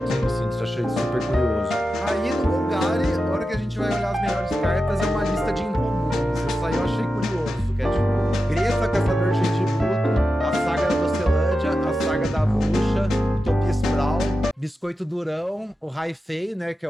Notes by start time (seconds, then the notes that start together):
Already playing: A#1 C3 A3 A#3 D4 C5
0.10 A#4, snare
0.23 A#1 F4 G#4 C5, brush sweep, kick
0.83 D3 G#3 C4 G5
0.96 F4 G#4 D5, snare, hi-hat pedal
1.20 snare
1.28 D5
1.33 D#2 G4 A#4 D#5, brush sweep, kick
1.70 A#4 D5 F5, snare, hi-hat pedal
1.93 snare
2.06 F4 G4 D5, snare, hi-hat pedal
2.30 D#3 A3 C4 F4, snare
2.43 F2 C4 A4, brush sweep, kick
2.47 D#4
2.81 D#3 A3 C4 D#4 F4 A4 C5, snare, hi-hat pedal
3.04 kick, snare
3.18 A4 C5 D#5
3.41 muted upright bass stroke
3.54 A#1, brush sweep, kick
3.78 D3 A#3 C4 G4
3.90 F5, snare, hi-hat pedal
4.14 G5
4.26 C5 D5 F5, snare, hi-hat pedal
4.50 D#3 A3 D4 A4, muted upright bass stroke, snare
4.63 F1 G4 A4 D#5, brush sweep, kick
4.88 D5
5.00 D3 D#3 A3 G4 A4 D#5, snare, hi-hat pedal
5.24 snare
5.37 F5
5.41 A4 C5
5.61 muted upright bass stroke
5.74 A#1 A4, brush sweep, kick
5.78 C4 D4
6.10 A#4, snare, hi-hat pedal
6.14 D4 F4
6.35 snare
6.47 A4, snare, hi-hat pedal
6.71 D3 A#3 C4 D4 F4 A#4, snare
6.85 A#1, brush sweep, kick
7.22 snare, hi-hat pedal
7.46 snare
7.59 F#1
7.82 F3 A#3 D4 F4 G4 A#4 D5
7.96 G1, brush sweep, kick
8.33 snare, hi-hat pedal
8.56 F5, snare
8.69 F4 A#4 D5, snare, hi-hat pedal
8.93 G#1 E3 A3 C#4 G4, snare
9.06 A1 E4 G4 C#5, brush sweep, kick
9.31 C#4 E4 A4
9.43 snare, hi-hat pedal
9.66 snare
9.80 A2 G4 C#5 E5
10.04 D3 A3 C4 F4
10.16 D2 F4 A4 D5, brush sweep, kick
10.40 D#5
10.53 D3 A3 C4 F4 F5, snare, hi-hat pedal
10.76 F4 A4 D5, snare
10.90 E2 D3 A3 C4 D4, snare, hi-hat pedal
11.13 snare
11.26 D#2 G4 A#4 C#5, brush sweep, kick
11.51 G4 C5
11.63 D#3 A#3 C#4 G4
11.87 G4 A#4 C#5
12.00 D#3 A#3 C#4 G4, snare, hi-hat pedal
12.12 C#2
12.23 G1, snare
12.36 G#1, brush sweep, kick
12.60 snare
12.73 F3 A#3 C4 G#4, snare, hi-hat pedal
13.10 F3 A#3 C4 G#4, snare, hi-hat pedal
13.46 G1 F3 B3 D4 G4, brush sweep, kick
13.83 F3 B3 D4 G4, snare, hi-hat pedal
14.20 snare, hi-hat pedal
14.43 D5, snare